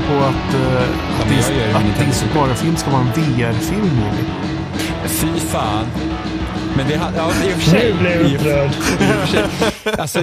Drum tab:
CC |x---x---x---x---|x---x-----------|x---------------|----------------|
HH |----------------|----------------|----o---o---o---|o---o---o---o---|
SD |--o---o---o---o-|--o---o-o-o-o-o-|--o---o---o---o-|--o---o---o---o-|
BD |o---o---o---o--o|o---o---o---o---|o---o--oo--oo---|o---o--oo--oo---|

CC |----------------|----------------|----------------|----------------|
HH |o---o---o---o---|o---o---o---o---|o---o---o---o---|o---o---o---o---|
SD |--o---o---o---o-|--o---o---o---o-|--o---o---o---o-|--o---o---o---o-|
BD |o---o--oo--oo---|o---o--oo--oo---|o---o--oo--oo---|o---o--oo--oo---|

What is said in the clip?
på att, uh, att, ja, din, att din Super Mario-film ska vara en VR-film, Jimmy? Fy fan. Men det ja, i och för sig. Nu blev jag upprörd. Alltså